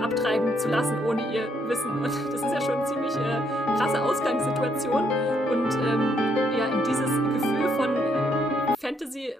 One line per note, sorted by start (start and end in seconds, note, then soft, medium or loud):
0.00 0.16 A3 medium
0.00 1.37 A4 medium
0.00 0.12 C5 medium
0.00 0.16 C5 medium
0.00 0.45 D5 medium
0.00 0.12 E5 medium
0.00 1.37 A5 medium
0.10 1.13 G4 medium
0.10 2.62 B4 medium
0.28 0.52 D4 medium
0.28 0.51 G4 medium
0.46 1.70 D5 medium
0.64 0.87 D3 medium
0.64 0.87 E4 medium
0.82 1.37 G4 medium
0.99 1.23 D4 medium
0.99 1.23 A4 medium
1.17 1.41 B3 medium
1.17 1.41 D5 medium
1.17 1.37 G5 medium
1.35 2.38 G#4 medium
1.35 2.59 C#5 medium
1.53 1.76 C#4 medium
1.53 1.76 E4 medium
1.72 2.62 D5 medium
1.89 2.12 C#3 medium
1.89 2.12 D4 medium
2.07 3.31 G#4 medium
2.25 2.48 C#4 medium
2.25 2.48 G#4 medium
2.43 2.66 B3 medium
2.43 2.59 C#5 medium
2.43 3.66 G#5 medium
2.60 2.73 G#4 soft
2.60 3.84 C#5 medium
2.60 2.84 C#5 medium
2.78 3.02 C#4 medium
2.78 2.91 G#4 medium
2.95 3.19 E4 medium
2.95 3.08 G#4 medium
2.95 4.20 D#5 medium
3.14 3.37 C#3 medium
3.14 3.26 G#4 medium
3.32 3.55 D#4 medium
3.32 3.44 G#4 medium
3.32 4.56 G#4 medium
3.50 3.73 C#4 medium
3.50 3.62 G#4 medium
3.67 3.91 A3 medium
3.67 3.80 G#4 medium
3.67 3.91 G#4 medium
3.67 4.91 G#5 medium
3.85 3.98 G#4 medium
3.85 5.12 C#5 loud
3.85 4.09 C#5 medium
4.02 4.27 C#4 medium
4.02 4.15 G#4 medium
4.21 4.44 E4 medium
4.21 4.33 G#4 medium
4.21 5.12 D#5 medium
4.39 4.62 C#3 medium
4.39 4.51 G#4 medium
4.56 4.80 D#4 medium
4.56 4.69 G#4 medium
4.56 5.12 G#4 medium
4.74 4.98 C#4 medium
4.74 4.87 G#4 soft
4.92 5.16 A3 medium
4.92 5.16 G#4 medium
4.92 5.12 G#5 medium
5.10 5.23 A4 soft
5.10 6.35 C5 loud
5.10 5.34 C5 medium
5.28 5.51 C4 medium
5.28 5.41 A4 medium
5.46 5.69 E4 medium
5.46 5.59 A4 medium
5.46 6.70 D5 medium
5.64 5.87 C3 medium
5.64 5.76 A4 medium
5.81 6.05 D4 medium
5.81 7.05 G4 medium
5.81 5.94 A4 medium
5.99 6.23 C4 medium
5.99 6.12 A4 medium
6.17 6.41 A3 loud
6.17 6.41 G4 medium
6.17 6.30 A4 medium
6.17 7.41 G5 loud
6.35 6.48 A4 medium
6.35 6.59 C5 loud
6.35 7.62 C5 loud
6.53 6.77 C4 medium
6.53 6.66 A4 medium
6.71 6.94 E4 medium
6.71 6.83 A4 medium
6.71 7.62 D5 medium
6.89 7.12 C3 loud
6.89 7.01 A4 medium
7.07 7.30 D4 loud
7.07 7.62 G4 medium
7.07 7.19 A4 medium
7.25 7.48 C4 medium
7.25 7.37 A4 soft
7.43 7.66 A3 loud
7.43 7.66 G4 medium
7.43 7.62 G5 loud
7.60 7.73 G#4 soft
7.60 8.75 C#5 loud
7.60 7.84 C#5 loud
7.79 8.02 C#4 medium
7.79 7.91 G#4 medium
7.96 8.19 E4 medium
7.96 8.09 G#4 medium
7.96 8.75 D#5 medium
8.14 8.37 C#3 loud
8.14 8.27 G#4 medium
8.31 8.55 D#4 loud
8.31 8.44 G#4 medium
8.31 8.75 G#4 medium
8.49 8.73 C#4 medium
8.49 8.62 G#4 medium
8.67 8.75 B3 loud
8.67 8.75 G#4 medium
8.67 8.75 G#5 loud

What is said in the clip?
abtreiben zu lassen, ohne ihr Wissen. Und das ist ja schon eine ziemlich äh, krasse Ausgangssituation. Und ähm, ja, in dieses Gefühl von äh, Fantasy